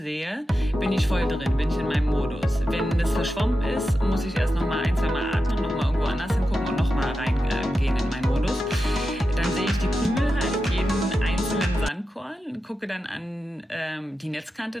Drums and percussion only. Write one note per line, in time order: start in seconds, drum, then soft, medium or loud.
0.49 kick loud
0.61 closed hi-hat soft
0.73 closed hi-hat medium
0.98 kick loud
1.10 closed hi-hat soft
1.22 closed hi-hat medium
1.34 closed hi-hat soft
1.46 kick loud
1.58 closed hi-hat soft
1.70 closed hi-hat medium
1.82 closed hi-hat medium
1.94 kick loud
2.07 closed hi-hat soft
2.18 closed hi-hat medium
2.31 closed hi-hat medium
2.43 kick loud
2.55 closed hi-hat soft
2.67 closed hi-hat medium
2.79 closed hi-hat soft
2.91 kick loud
3.04 closed hi-hat soft
3.15 closed hi-hat medium
3.28 closed hi-hat soft
3.40 kick loud
3.52 closed hi-hat soft
3.64 closed hi-hat medium
3.76 closed hi-hat medium
3.88 kick loud
3.88 closed hi-hat soft
4.00 closed hi-hat soft
4.12 closed hi-hat medium
4.25 closed hi-hat soft
4.36 kick loud
4.36 closed hi-hat soft
4.49 closed hi-hat soft
4.60 closed hi-hat medium
4.73 closed hi-hat soft
4.85 kick loud
4.85 closed hi-hat soft
4.97 closed hi-hat soft
5.09 closed hi-hat medium
5.21 closed hi-hat soft
5.33 kick loud
5.33 closed hi-hat soft
5.46 closed hi-hat soft
5.57 closed hi-hat medium
5.70 closed hi-hat soft
5.81 kick loud
5.81 closed hi-hat soft
5.94 closed hi-hat soft
6.06 closed hi-hat medium
6.18 closed hi-hat soft
6.30 kick loud
6.30 closed hi-hat soft
6.42 closed hi-hat soft
6.54 closed hi-hat medium
6.66 closed hi-hat soft
6.78 kick loud
6.78 closed hi-hat soft
6.90 closed hi-hat soft
7.02 closed hi-hat medium
7.15 closed hi-hat soft
7.27 kick loud
7.27 closed hi-hat soft
7.39 closed hi-hat soft
7.51 closed hi-hat medium
7.63 closed hi-hat soft
7.75 kick loud
7.75 closed hi-hat soft
7.87 closed hi-hat soft
7.99 closed hi-hat medium
8.12 closed hi-hat soft
8.23 kick loud
8.23 closed hi-hat soft
8.36 closed hi-hat soft
8.36 high conga medium
8.48 open hi-hat loud
8.60 closed hi-hat soft
8.72 kick loud
8.72 clap loud
8.72 closed hi-hat soft
8.84 closed hi-hat soft
8.96 open hi-hat loud
8.96 high conga soft
9.08 closed hi-hat soft
9.20 kick loud
9.20 closed hi-hat soft
9.32 closed hi-hat soft
9.44 clap medium
9.44 open hi-hat loud
9.57 closed hi-hat soft
9.68 kick loud
9.68 clap loud
9.68 closed hi-hat soft
9.81 closed hi-hat soft
9.93 open hi-hat loud
10.05 closed hi-hat soft
10.05 low conga medium
10.17 kick loud
10.17 closed hi-hat soft
10.29 closed hi-hat soft
10.29 high conga medium
10.41 open hi-hat medium
10.54 closed hi-hat soft
10.65 kick loud
10.65 clap loud
10.65 closed hi-hat soft
10.78 closed hi-hat soft
10.89 open hi-hat loud
10.89 high conga medium
11.02 open hi-hat medium
11.14 kick loud
11.14 closed hi-hat soft
11.26 closed hi-hat soft
11.38 open hi-hat medium
11.50 closed hi-hat soft
11.62 kick loud
11.62 clap loud
11.62 closed hi-hat soft
11.74 closed hi-hat soft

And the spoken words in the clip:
sehe, bin ich voll drin, bin ich in meinem Modus. Wenn das verschwommen ist, muss ich erst noch mal ein, zwei Mal atmen, noch mal irgendwo anders hingucken und noch mal reingehen ähm, in meinen Modus. Dann sehe ich die Krümel halt, jeden einzelnen Sandkorn, gucke dann an ähm, die Netzkante